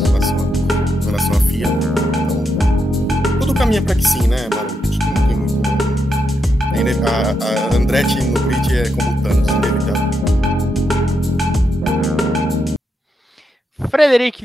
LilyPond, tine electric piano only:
\new Staff \with { instrumentName = "Tine electric piano" } { \time 4/4 \key f \phrygian \tempo 4 = 94 <f aes c' ees' aes'>2~ <f aes c' ees' aes'>8 <f aes c' ees' bes'>4. | <f aes c' ees' aes'>2~ <f aes c' ees' aes'>8 r4. | <f aes bes des' aes'>2~ <f aes bes des' aes'>8 <f aes bes des' bes'>4. | <f aes bes des' aes'>2~ <f aes bes des' aes'>8 <f aes bes des' aes'>16 <f aes bes des' aes'>4~ <f aes bes des' aes'>16 |
<f aes c' ees' aes'>2~ <f aes c' ees' aes'>8 <f aes c' ees' bes'>4. | }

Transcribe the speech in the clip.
com relação a, com relação à FIA. Então, tudo caminha para que sim, né, Marum? Acho que não tem muito. É a, a Andretti no grid é como o Thanos, inevitável. Frederic